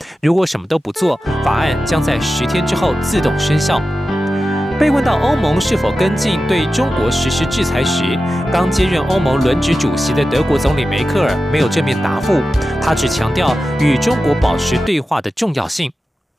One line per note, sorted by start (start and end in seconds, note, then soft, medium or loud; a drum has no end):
0.96 1.10 A4 medium
1.26 1.82 D1 medium
1.26 1.89 D2 medium
1.26 1.90 A2 medium
1.26 1.60 D3 medium
1.26 1.58 A3 medium
1.26 1.57 E4 medium
1.26 1.59 G4 medium
1.58 2.20 D3 soft
1.58 2.20 A3 medium
1.58 2.19 E4 medium
1.58 1.90 F4 medium
1.89 2.17 D1 medium
1.89 2.22 D4 medium
2.20 2.76 D2 medium
2.20 2.85 D2 medium
2.20 2.50 A2 medium
2.20 2.51 D3 medium
2.20 2.52 A3 medium
2.20 2.53 E4 medium
2.51 3.12 A2 medium
2.51 2.85 D3 medium
2.51 2.83 A3 medium
2.51 2.81 E4 medium
2.51 3.11 F4 medium
2.82 3.11 F1 medium
2.82 3.14 D3 soft
2.82 3.13 A3 medium
2.82 3.13 E4 medium
3.14 3.70 G1 medium
3.14 3.77 G2 medium
3.14 3.78 D3 medium
3.14 3.48 G3 medium
3.14 3.47 B3 medium
3.14 3.46 D4 medium
3.14 3.80 G4 medium
3.14 3.44 G4 medium
3.45 4.10 G3 soft
3.45 4.09 B3 soft
3.45 4.08 D4 medium
3.45 4.07 G4 medium
3.77 4.05 G1 medium
3.77 4.09 F4 medium
4.08 4.64 G2 medium
4.08 4.73 D3 medium
4.08 4.38 G3 medium
4.08 4.40 B3 medium
4.08 4.41 D4 medium
4.08 4.73 G4 medium
4.08 4.41 G4 medium
4.12 4.73 G2 medium
4.40 4.73 G3 medium
4.40 4.72 B3 medium
4.40 4.71 D4 medium
4.40 4.70 G4 medium
4.71 4.99 D2 medium
4.71 5.03 G3 medium
4.71 5.02 B3 soft
4.71 5.01 D4 medium
4.71 5.01 G4 medium
4.71 5.04 B4 medium
5.02 5.58 D1 medium
5.02 5.66 D2 medium
5.02 5.66 A2 medium
5.02 5.37 D3 medium
5.02 5.36 A3 medium
5.02 5.34 E4 medium
5.02 5.62 A4 medium
5.35 5.98 D3 soft
5.35 5.98 A3 medium
5.35 5.96 E4 medium
5.64 5.92 D1 medium
5.64 5.94 C5 medium
5.96 6.51 D2 medium
5.96 6.28 D3 medium
5.96 6.30 A3 medium
5.96 6.30 E4 medium
5.96 6.07 B4 medium
6.00 6.61 D2 medium
6.00 6.27 A2 medium
6.21 6.28 B4 medium
6.28 6.89 A2 medium
6.28 6.61 D3 medium
6.28 6.60 A3 medium
6.28 6.57 E4 medium
6.28 6.61 A4 medium
6.58 6.86 A1 medium
6.58 6.90 D3 medium
6.58 6.91 A3 medium
6.58 6.88 E4 medium
6.58 6.88 G4 medium
6.89 7.45 F1 medium
6.89 7.53 F2 medium
6.89 7.53 C3 medium
6.89 7.24 F3 medium
6.89 7.23 A3 medium
6.89 7.21 C4 medium
6.89 8.12 F4 medium
6.89 7.20 F4 medium
7.21 7.84 F3 soft
7.21 7.84 A3 medium
7.21 7.83 C4 medium
7.21 7.82 F4 medium
7.52 7.80 F1 medium
7.83 8.39 F2 medium
7.83 8.48 F2 medium
7.83 8.48 C3 medium
7.83 8.13 F3 medium
7.83 8.14 A3 medium
7.83 8.15 C4 medium
7.83 8.16 F4 medium
8.14 8.48 F3 medium
8.14 8.47 A3 medium
8.14 8.46 C4 medium
8.14 8.44 F4 medium
8.45 8.74 C2 medium
8.45 8.78 F3 soft
8.45 8.77 A3 medium
8.45 8.76 C4 medium
8.45 8.76 F4 medium
8.45 8.80 A4 medium
8.78 9.34 D1 medium
8.78 9.41 D2 medium
8.78 9.41 A2 medium
8.78 9.12 D3 medium
8.78 9.10 A3 medium
8.78 9.08 E4 medium
8.78 9.08 G4 medium
8.78 kick medium
8.78 closed hi-hat medium
9.10 9.72 D3 medium
9.10 9.72 A3 medium
9.10 9.71 E4 medium
9.10 9.39 F4 medium
9.10 closed hi-hat medium
9.41 9.69 D1 medium
9.41 10.38 D4 medium
9.41 closed hi-hat soft
9.72 10.27 D2 medium
9.72 10.37 D2 medium
9.72 10.01 A2 medium
9.72 10.02 D3 medium
9.72 10.03 A3 medium
9.72 10.04 E4 medium
9.72 snare medium
9.72 closed hi-hat medium
10.02 10.64 A2 medium
10.02 10.37 D3 medium
10.02 10.35 A3 medium
10.02 10.34 E4 medium
10.02 closed hi-hat soft
10.34 10.62 F1 medium
10.34 10.65 D3 medium
10.34 10.65 A3 medium
10.34 10.64 E4 medium
10.34 10.91 B4 medium
10.34 closed hi-hat soft
10.65 11.21 G1 medium
10.65 11.28 G2 medium
10.65 11.29 D3 medium
10.65 10.98 G3 medium
10.65 10.98 B3 medium
10.65 10.97 D4 medium
10.65 10.95 G4 medium
10.65 kick medium
10.65 closed hi-hat medium
10.93 11.58 G4 medium
10.93 10.99 B4 medium
10.97 11.60 G3 medium
10.97 11.59 B3 medium
10.97 11.59 D4 medium
10.97 11.63 A4 medium
10.97 closed hi-hat medium
11.29 11.57 G1 medium
11.29 closed hi-hat soft
11.59 12.15 G2 medium
11.59 12.24 G2 medium
11.59 12.23 D3 medium
11.59 11.90 G3 medium
11.59 11.91 B3 medium
11.59 11.92 D4 medium
11.59 11.93 G4 medium
11.59 12.20 G4 medium
11.59 snare medium
11.59 closed hi-hat medium
11.91 12.25 G3 medium
11.91 12.24 B3 medium
11.91 12.23 D4 medium
11.91 12.21 G4 medium
11.91 closed hi-hat soft
12.22 12.50 D2 medium
12.22 12.54 G3 soft
12.22 12.53 B3 medium
12.22 12.53 D4 medium
12.22 12.52 G4 medium
12.22 12.52 A4 medium
12.22 closed hi-hat soft
12.54 13.09 D1 medium
12.54 13.17 D2 medium
12.54 13.17 A2 medium
12.54 12.87 D3 medium
12.54 12.86 A3 medium
12.54 12.87 G4 medium
12.54 kick medium
12.54 closed hi-hat medium
12.58 12.84 E4 medium
12.85 13.48 D3 medium
12.85 13.48 A3 medium
12.85 13.46 E4 medium
12.85 13.18 F4 medium
12.85 closed hi-hat medium
13.16 13.44 D1 medium
13.16 13.50 A4 medium
13.16 closed hi-hat medium
13.48 14.03 D2 medium
13.48 14.12 D2 medium
13.48 13.77 A2 medium
13.48 13.79 D3 medium
13.48 13.80 A3 medium
13.48 13.80 E4 medium
13.48 13.56 B4 medium
13.48 snare medium
13.48 closed hi-hat medium
13.56 13.63 C5 medium
13.64 14.39 B4 medium
13.78 14.39 A2 medium
13.78 14.12 D3 medium
13.78 14.12 A3 medium
13.78 14.09 E4 medium
13.78 closed hi-hat medium
14.10 14.38 A1 medium
14.10 14.41 D3 medium
14.10 14.43 A3 medium
14.10 14.40 E4 medium
14.10 closed hi-hat medium
14.41 14.87 F1 medium
14.41 14.87 F2 medium
14.41 14.87 C3 medium
14.41 14.74 F3 medium
14.41 14.74 A3 medium
14.41 14.73 C4 medium
14.41 14.71 F4 medium
14.41 14.87 A4 medium
14.41 kick loud
14.41 snare soft
14.72 14.87 F3 medium
14.72 14.87 A3 medium
14.72 14.87 C4 medium
14.72 14.87 F4 medium
14.72 snare medium